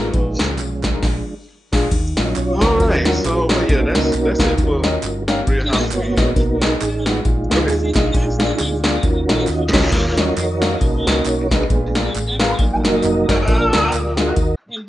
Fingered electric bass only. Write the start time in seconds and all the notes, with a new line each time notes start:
Already playing: A1
0.14 A#1
0.40 C#2
0.60 B1
1.03 A#1
1.73 A#1
1.91 D#2
2.18 A#1
2.37 B1
2.62 C#2
2.80 D#2
3.25 A#1
3.69 B1
3.95 C#2
4.14 B1
4.39 C#2
4.58 D#2
5.03 G1
5.47 G#1
5.73 A#1
5.92 G#1
6.17 A#1
6.36 B1
6.81 A1
7.25 A#1
7.51 C#2
7.70 D#2
7.95 B1
8.14 A#1
8.60 D2
9.03 D#2
9.29 A#1
9.48 D#2
9.73 C#2
9.92 D#2
10.37 F2
10.81 B1
11.06 C#2
11.25 B1
11.70 A#1
12.15 A1
12.59 A#1
12.85 F#1
13.04 F1
13.29 F#1
13.48 A#1
13.74 D2
13.93 D2
14.37 D#2